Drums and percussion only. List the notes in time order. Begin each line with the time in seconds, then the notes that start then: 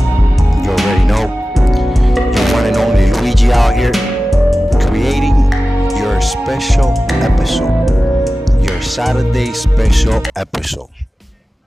0.18 kick
0.38 kick, closed hi-hat
0.77 snare, closed hi-hat
0.98 kick
1.17 closed hi-hat
1.56 kick, closed hi-hat
1.96 kick, closed hi-hat
2.16 cross-stick, closed hi-hat
2.37 snare
2.74 closed hi-hat
2.94 kick
3.14 closed hi-hat
3.34 kick
3.54 kick, closed hi-hat
3.93 snare, closed hi-hat
4.32 kick, closed hi-hat, open hi-hat
4.53 closed hi-hat
4.72 kick, closed hi-hat
5.11 closed hi-hat
5.31 kick
5.52 finger snap
5.90 closed hi-hat
6.30 closed hi-hat
6.69 kick, closed hi-hat
6.83 closed hi-hat
6.96 closed hi-hat
7.09 finger snap, closed hi-hat
7.29 kick
7.48 closed hi-hat
7.88 kick, closed hi-hat
8.27 closed hi-hat
8.47 kick
8.68 finger snap
9.06 closed hi-hat
9.46 closed hi-hat
9.66 kick
9.85 kick, closed hi-hat
9.98 closed hi-hat
10.12 closed hi-hat
10.25 finger snap, closed hi-hat